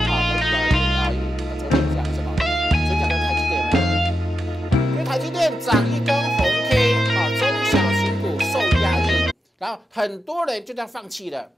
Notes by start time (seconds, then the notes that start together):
Already playing: A#1 A3 D#4 F4
0.05 F4, ride
0.38 D#4, ride
0.70 C2 A3 D#4 F4, kick, ride
1.04 ride
1.39 ride
1.70 D2 F2 D#3 A3 C4, snare, ride
2.05 ride
2.37 F5, kick, ride
2.71 D#2, kick, ride
2.75 G#5
3.04 ride
3.11 G#5
3.37 ride
3.71 F2 D#3 A3 C4 F5, snare, ride
4.05 ride
4.38 ride
4.71 C3 G3 A#3 C4 E4 A#4, kick, ride
5.05 ride
5.39 ride
5.72 A#2 C3 G3 A#3 E4, snare, ride
6.06 G#5, ride
6.38 kick, ride
6.44 D#5
6.71 A2, kick, ride
6.78 C5
7.05 ride
7.10 A#4
7.39 G#4, ride
7.72 G2 C3 G3 A#3 E4 A#4, snare, ride
8.06 ride
8.39 G#5, ride
8.60 D#5
8.71 E2 A#3 C4 E4, kick, ride
8.76 C5
8.93 G#5
9.04 ride
9.09 D#5
9.28 C5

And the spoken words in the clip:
好，他呃一啊一，昨天讲什么？昨天讲这个台积电有没有？就台积电涨一根红 K，好，中小型股受压抑，然后很多人就这样放弃了。